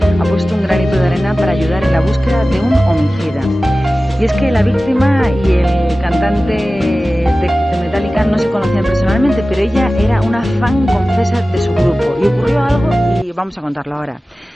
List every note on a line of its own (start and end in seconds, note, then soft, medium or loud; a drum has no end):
0.01 0.66 F2 medium
0.01 0.90 F3 soft
0.01 0.47 G#3 medium
0.01 1.82 G#3 medium
0.01 0.47 D#4 soft
0.01 1.82 F4 medium
0.01 0.48 G4 medium
0.01 1.83 G4 medium
0.01 0.07 D#5 medium
0.01 1.83 D#5 medium
0.01 kick medium
0.01 cross-stick medium
0.01 snare soft
0.24 0.71 C5 medium
0.24 snare soft
0.48 snare soft
0.70 0.91 C2 medium
0.70 1.35 G#3 medium
0.70 1.35 D#4 medium
0.70 1.35 G4 medium
0.70 1.34 D#5 medium
0.70 kick soft
0.70 snare soft
0.92 1.14 C2 medium
0.92 1.81 C3 soft
0.92 kick soft
0.92 cross-stick medium
0.92 snare soft
1.15 1.79 C2 medium
1.15 snare soft
1.38 1.80 G#3 medium
1.38 1.80 D#4 soft
1.38 1.80 G4 medium
1.38 1.85 D#5 medium
1.38 snare soft
1.60 kick soft
1.60 snare soft
1.81 2.47 C2 medium
1.81 2.72 C3 medium
1.81 2.13 E3 soft
1.81 3.62 A#3 medium
1.81 2.13 A#3 soft
1.81 3.62 C#4 medium
1.81 2.13 C#4 medium
1.81 3.62 E4 medium
1.81 2.29 C#5 medium
1.81 3.62 C6 medium
1.81 kick medium
1.81 cross-stick medium
1.81 snare soft
2.06 snare soft
2.27 2.74 E3 medium
2.27 2.74 A#3 soft
2.27 2.74 C5 medium
2.27 snare soft
2.31 2.75 C#4 medium
2.51 2.72 G2 medium
2.51 kick soft
2.51 cross-stick soft
2.51 snare soft
2.71 2.95 G2 medium
2.71 3.63 G2 soft
2.71 3.36 E5 medium
2.71 kick medium
2.71 snare soft
2.97 3.61 G2 medium
2.97 3.39 E3 medium
2.97 3.39 A#3 medium
2.97 3.40 C#4 medium
2.97 snare soft
3.19 cross-stick medium
3.19 snare soft
3.41 4.08 G3 medium
3.41 4.09 A#3 soft
3.41 4.09 D#4 medium
3.41 kick soft
3.41 snare soft
3.63 4.55 C2 medium
3.63 4.53 C3 soft
3.63 12.20 A#3 medium
3.63 5.44 D#4 medium
3.63 5.44 G4 medium
3.63 5.44 C5 medium
3.63 3.85 G5 medium
3.63 kick medium
3.63 cross-stick medium
3.63 snare soft
3.84 4.28 F5 medium
3.84 snare soft
4.09 snare soft
4.28 4.97 G3 soft
4.28 4.77 D#5 medium
4.28 kick soft
4.28 snare soft
4.33 4.97 A#3 medium
4.33 4.97 D#4 medium
4.53 5.43 G2 soft
4.53 4.76 G2 medium
4.53 kick medium
4.53 cross-stick medium
4.53 snare soft
4.74 4.97 A#4 medium
4.74 snare soft
4.96 5.21 G2 medium
4.96 5.29 G3 soft
4.96 5.21 C5 medium
4.96 snare soft
5.00 5.29 A#3 soft
5.00 5.29 D#4 medium
5.19 5.44 C2 medium
5.19 5.63 A#4 medium
5.19 kick soft
5.19 snare soft
5.44 6.35 C2 medium
5.44 6.33 C3 medium
5.44 5.90 F3 soft
5.44 5.90 A#3 soft
5.44 5.90 D#4 medium
5.44 7.25 F4 medium
5.44 7.25 G#4 medium
5.44 7.25 C5 medium
5.44 kick soft
5.44 cross-stick medium
5.44 snare soft
5.64 6.09 F5 medium
5.64 snare soft
5.89 snare soft
6.11 6.77 F3 medium
6.11 6.77 A#3 medium
6.11 6.78 D#4 medium
6.11 6.99 F5 medium
6.11 kick soft
6.11 cross-stick soft
6.11 snare soft
6.35 6.57 D#2 medium
6.35 7.24 C3 medium
6.35 kick medium
6.35 snare soft
6.58 snare soft
6.80 7.02 D#2 medium
6.80 7.23 F3 soft
6.80 7.23 A#3 soft
6.80 7.23 D#4 medium
6.80 cross-stick medium
6.80 snare soft
7.04 7.25 C2 medium
7.04 kick soft
7.04 snare soft
7.26 8.13 D#2 medium
7.26 8.14 D#3 soft
7.26 7.71 A#3 soft
7.26 7.72 C#4 soft
7.26 8.61 D#4 medium
7.26 7.72 G4 medium
7.26 8.61 G4 medium
7.26 8.61 C#5 medium
7.26 7.49 G5 medium
7.26 kick medium
7.26 cross-stick medium
7.26 snare soft
7.48 8.13 F5 loud
7.48 snare soft
7.73 snare soft
7.93 8.58 A#3 medium
7.93 8.58 C#4 medium
7.93 8.58 G4 medium
7.93 kick soft
7.93 snare soft
8.15 8.38 D#2 medium
8.15 8.59 A#2 medium
8.15 8.37 D#5 medium
8.15 kick medium
8.15 cross-stick medium
8.15 snare soft
8.38 8.60 A#4 medium
8.38 snare soft
8.61 8.83 G#1 medium
8.61 9.04 F#3 soft
8.61 9.04 C4 soft
8.61 10.85 F4 medium
8.61 9.04 F4 medium
8.61 8.83 C5 medium
8.61 9.07 C5 medium
8.61 snare soft
8.84 9.06 G#1 medium
8.84 9.31 C#5 medium
8.84 kick soft
8.84 snare soft
9.07 9.99 C#2 medium
9.07 9.95 C#3 soft
9.07 9.53 G#3 soft
9.07 9.53 A#3 soft
9.07 9.53 F4 medium
9.07 12.21 G#4 medium
9.07 10.86 C#5 medium
9.07 kick medium
9.07 cross-stick medium
9.07 snare soft
9.29 9.71 D#5 medium
9.29 snare soft
9.53 snare soft
9.74 10.39 G#3 medium
9.74 10.39 A#3 medium
9.74 10.39 F4 medium
9.74 10.61 C#5 medium
9.74 kick soft
9.74 cross-stick medium
9.74 snare soft
9.98 10.19 G#1 medium
9.98 10.86 G#2 medium
9.98 kick medium
9.98 snare soft
10.21 snare soft
10.42 10.64 G#1 medium
10.42 10.84 G#3 soft
10.42 10.84 A#3 soft
10.42 10.85 F4 medium
10.42 cross-stick medium
10.42 snare soft
10.66 10.87 D#2 medium
10.66 kick soft
10.66 snare soft
10.87 11.80 F#2 medium
10.87 11.76 F#3 soft
10.87 12.22 F#3 medium
10.87 11.33 A#3 soft
10.87 11.33 F4 soft
10.87 11.33 G#4 medium
10.87 12.23 F5 medium
10.87 11.11 F#5 medium
10.87 kick medium
10.87 cross-stick medium
10.87 snare soft
11.08 11.73 F5 medium
11.08 snare soft
11.34 snare soft
11.55 12.20 A#3 medium
11.55 12.20 F4 medium
11.55 12.20 G#4 medium
11.55 kick soft
11.55 snare soft
11.76 11.99 C#2 medium
11.76 12.22 C#3 soft
11.76 12.01 D#5 medium
11.76 kick medium
11.76 cross-stick medium
11.76 snare soft
11.99 12.21 A#4 medium
11.99 snare soft
12.22 12.44 B1 medium
12.22 12.66 A3 soft
12.22 12.68 B3 medium
12.22 12.66 D4 soft
12.22 12.68 F#4 medium
12.22 12.66 F#4 soft
12.22 12.68 A4 medium
12.22 12.46 B4 medium
12.22 12.68 D5 medium
12.22 snare soft
12.45 12.67 B1 medium
12.45 12.92 A#4 medium
12.45 kick soft
12.45 snare soft
12.68 13.22 A#1 medium
12.68 13.22 A#2 soft
12.68 13.22 G#3 soft
12.68 13.22 A#3 medium
12.68 13.22 C#4 medium
12.68 13.22 F4 medium
12.68 13.22 A#4 medium
12.68 13.22 C#5 medium
12.68 kick medium
12.68 cross-stick medium
12.68 snare soft
12.91 13.22 F5 medium
12.91 snare soft
13.15 snare soft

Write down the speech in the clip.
ha puesto un granito de arena para ayudar en la búsqueda de un homicida. Y es que la víctima y el cantante de, de Metallica no se conocían personalmente, pero ella era una fan confesa de su grupo. Y ocurrió algo y vamos a contarlo ahora.